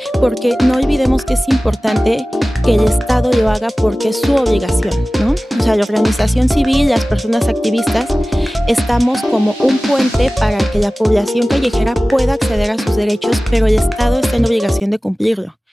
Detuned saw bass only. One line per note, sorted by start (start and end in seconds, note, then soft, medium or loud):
0.82 0.94 F1 medium
1.05 1.17 F1 loud
1.28 1.40 F1 medium
1.64 1.72 C2 loud
2.55 2.85 A#1 medium
2.87 2.99 A#1 loud
3.10 3.21 A#1 medium
3.46 3.54 F1 loud
4.46 4.58 A#1 medium
4.69 4.81 A#1 loud
4.91 5.03 A#1 medium
5.28 5.36 F1 loud
6.19 6.48 A#1 loud
6.51 6.62 D#1 loud
6.73 6.85 D#1 medium
7.10 7.17 A#1 loud
8.10 8.21 D#1 medium
8.32 8.44 D#1 loud
8.55 8.67 D#1 medium
8.92 8.99 A#1 loud
10.14 10.26 G1 loud
10.37 10.49 G1 medium
10.74 10.81 D1 loud
11.73 11.85 G1 medium
11.96 12.08 G1 loud
12.19 12.31 G1 medium
12.55 12.63 D1 loud
13.46 13.76 G1 loud
13.78 13.90 F1 loud
14.01 14.12 F1 medium
14.37 14.45 C2 loud